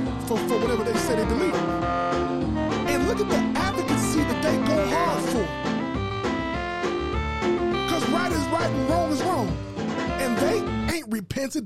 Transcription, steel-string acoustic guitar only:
0.06 E3
0.35 F3
0.65 G3
0.93 G3 B3 E4
1.08 B3 E4
1.23 D3
1.52 G3 B3 E4
1.66 B3 E4
1.81 F2
2.10 D3 A3 C4 F4
2.26 C4 F4
2.41 A2
2.69 D3 A3 C4 F4
2.84 C4 F4
3.00 C3
3.28 E3 A3 C4 E4
3.43 C4 E4
3.59 G2
3.86 E3 A3 C4 E4
4.17 C3
4.46 E3 A3 C4 E4
4.61 C4 E4
4.76 G3
5.05 G3 B3 E4
5.19 B3 E4
5.35 C3
5.63 E3 A3 C4 E4
5.78 C4 E4
5.94 G2
6.23 E3 A3 C4 E4
6.37 C4 E4
6.53 F2
6.82 D3 A3 C4 F4
7.13 A2
7.41 D3 A3 C4 F4
7.56 C4 F4
7.71 C3
8.00 E3 A3 C4 E4
8.15 C4 E4
8.30 G2
8.59 E3 A3 C4 E4
8.73 C4 E4
8.89 C3
9.17 E3 A3 C4 E4
9.32 C4 E4
9.47 G2
9.76 E3 A3 C4 E4
9.92 C4 E4
10.06 F2
10.36 D3 A3 C4 F4
10.51 C4 F4
10.66 A2

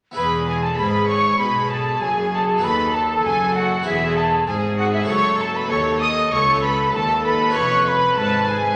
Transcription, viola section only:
0.16 G#4
0.78 G#4
1.39 G#4
2.01 G#4
2.62 A4
3.84 G#4
4.47 G#4
5.07 A4
5.69 A4
6.31 A4
6.93 A4
7.54 B4

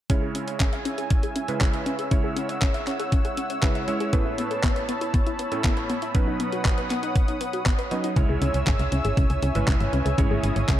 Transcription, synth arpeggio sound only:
0.10 C#4
0.22 G#4
0.35 C#4
0.48 C#5
0.60 C#4
0.73 E5
0.85 C#4
0.98 G#4
1.11 C#4
1.23 G#4
1.36 C#4
1.48 C#5
1.61 C#4
1.74 E5
1.86 C#4
1.99 G#4
2.11 C#4
2.24 G#4
2.36 C#4
2.49 C#5
2.62 C#4
2.74 E5
2.87 C#4
3.00 G#4
3.12 C#4
3.25 G#4
3.37 C#4
3.50 C#5
3.63 C#4
3.75 E5
3.88 C#4
4.00 G#4
4.13 B3
4.26 E4
4.38 B3
4.51 A4
4.63 B3
4.76 B4
4.89 B3
5.01 E4
5.14 B3
5.27 E4
5.39 B3
5.52 A4
5.64 B3
5.77 B4
5.90 B3
6.02 E4
6.15 B3
6.28 D#4
6.40 B3
6.53 F#4
6.65 B3
6.78 B4
6.90 B3
7.03 D#4
7.16 B3
7.28 D#4
7.41 B3
7.53 F#4
7.66 B3
7.79 B4
7.91 B3
8.04 D#4
8.16 C#4
8.29 G#4
8.42 C#4
8.54 C#5
8.67 C#4
8.79 E5
8.92 C#4
9.05 G#4
9.17 C#4
9.30 G#4
9.43 C#4
9.55 C#5
9.68 C#4
9.80 E5
9.93 C#4
10.06 G#4
10.18 C#4
10.31 G#4
10.43 C#4
10.56 C#5
10.69 C#4

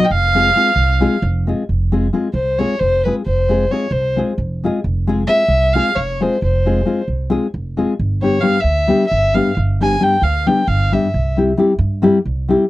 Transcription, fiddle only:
0.04 G5
0.11 F5
2.34 C5
2.59 C#5
2.79 C5
3.04 B4
3.26 C5
3.71 C#5
3.92 C5
5.28 E5
5.74 F5
5.95 C#5
6.22 C5
6.43 C5
8.22 C#5
8.41 F5
8.60 E5
9.07 E5
9.34 F5
9.82 G#5
10.03 G5
10.23 F5
10.47 G5
10.68 F5
10.94 E5

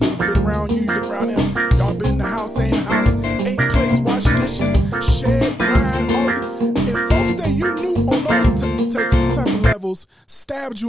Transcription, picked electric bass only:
0.21 muted picked electric bass stroke
0.35 D2
0.71 F2
1.38 F1
1.71 B1
2.05 C2
2.57 C2
2.91 muted picked electric bass stroke
3.06 G1
3.58 C3
3.92 C3
4.25 E1
4.42 F1
4.59 F#1
4.75 G1
5.27 A#1
5.60 muted picked electric bass stroke
5.75 D2
6.09 F2
6.77 F1
7.11 F#1
7.45 G1
7.96 G1
8.30 muted picked electric bass stroke
8.45 D2
9.12 C2
9.64 A#1

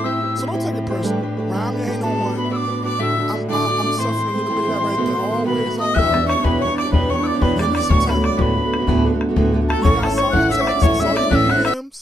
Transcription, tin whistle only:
0.04 E6
2.03 A5
2.37 B5
2.52 E6
2.57 D6
2.85 D6
3.02 E6
3.52 D6
3.85 D6
3.99 C6
5.46 B5
5.79 D#6
5.94 F#6
5.99 E6
6.28 C#6
6.41 B5 C#6
6.61 C#6
6.77 D6
6.92 B5
7.10 C#6
7.24 D6 E6
7.42 B5
7.61 D6
7.76 D6
7.91 C#6
8.09 B5
8.25 D6
8.42 B5
9.69 A5
9.82 C#6
10.02 A5
10.16 C#6
10.31 F#6
10.51 E6
10.61 C#6
10.66 D6
10.83 C#6
11.00 E6
11.16 D6
11.31 F#6
11.35 E6
11.51 F#6
11.65 E6

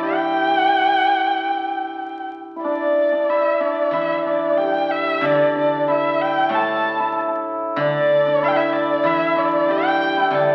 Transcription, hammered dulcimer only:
Already playing: D4 E4
0.03 G4
2.56 E4
2.65 D4
3.12 D4
3.29 E4
3.60 D4
3.93 E4
4.26 D4
4.53 A4
4.58 G4
5.23 D4
5.56 D4
5.88 E4
6.51 A4
7.00 E4
7.80 D4
8.27 D4
8.42 E4
8.55 E4
9.05 E4
9.36 D4
9.69 G4
10.17 E4
10.32 D4

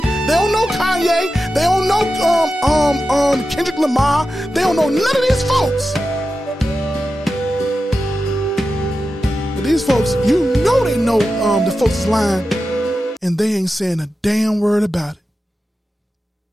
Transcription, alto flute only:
4.33 G4
4.44 G4
4.49 A4
4.65 B4
5.15 B4
5.81 D5
5.97 E5
6.46 D5
6.63 D5
7.28 B4
7.93 G4
9.57 G4
9.74 A4
9.90 B4
10.39 B4
11.05 C#5
11.21 E5
11.70 C#5
11.86 C#5
12.45 A#4
12.52 B4

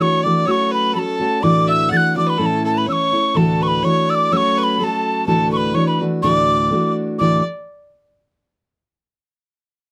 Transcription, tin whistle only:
0.02 C#6
0.24 D6
0.47 C#6 E6
0.74 B5
0.95 A5 B5
1.43 D6
1.69 E6
1.93 A6
1.97 F#6
2.17 D6
2.30 B5
2.41 B5
2.46 A5
2.66 A5
2.78 B5
2.89 C#6 E6
3.37 A5
3.63 C#6
3.68 B5
3.85 C#6
4.10 E6
4.15 D6
4.33 E6
4.37 C#6
4.59 C#6
4.63 B5
4.81 A5 B5
5.28 A5
5.53 C#6
5.57 B5
5.74 C#6
5.87 B5
6.23 C#6
6.34 D6
7.19 D6

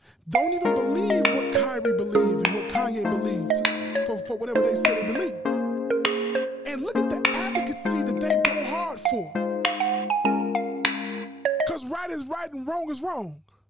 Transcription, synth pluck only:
0.35 F5
1.10 D#5
1.55 C#5
1.85 A#4
2.15 G#4
2.75 F5
3.50 D#5
3.95 C#5
4.55 C5
4.85 D#5
5.15 C5
5.90 A#4
6.05 G#4
6.35 C5
7.55 F5
8.30 D#5
9.05 F5
9.65 F5
9.80 F#5
10.10 G#5
10.25 G#5
10.55 F5
11.45 C#5
11.60 D#5

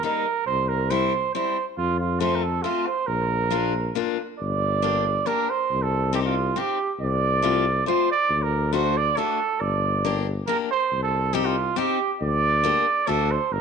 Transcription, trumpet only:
0.06 A#4
0.46 C5
0.69 A#4
0.91 C5
1.34 C5
1.78 F4
2.00 F4
2.20 C5
2.35 A#4
2.42 A4
2.62 F4
2.87 C5
3.07 A#4
4.39 D5
5.27 A#4
5.50 C5
5.82 A4
6.15 G4
6.26 F4
6.59 G4
7.02 D5
7.87 C5
8.11 D5
8.42 A#4
8.73 C5
8.97 D5
9.17 A4
9.61 D5
10.47 A#4
10.71 C5
11.03 A4
11.34 G4
11.46 F4
11.78 G4
12.21 D5
13.08 A4
13.31 C5
13.53 A#4

